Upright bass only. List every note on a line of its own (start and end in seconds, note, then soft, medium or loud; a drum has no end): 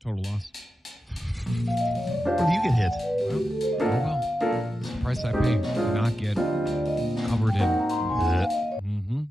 1.46 1.92 A#1 medium
1.95 2.06 F2 medium
2.07 2.65 F1 medium
2.67 3.14 A1 medium
3.18 muted upright bass stroke soft
3.30 3.76 D2 medium
3.78 3.88 D2 medium
3.89 4.48 G1 medium
4.51 4.80 A#1 medium
4.81 5.10 F#1 medium
5.13 5.59 F1 medium
5.62 5.73 B1 medium
5.74 6.20 A#1 medium
6.23 muted upright bass stroke soft
6.35 6.64 D#2 medium
6.65 6.94 D2 medium
6.97 7.43 A#2 medium
7.46 7.57 A2 medium
7.59 7.96 G#2 medium
7.98 8.08 F#2 medium
8.10 8.18 D#2 medium
8.19 8.77 D#2 medium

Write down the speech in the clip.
total loss. what if you get hit? Well, oh well. It's the price I pay to not get covered in Mm-hmm.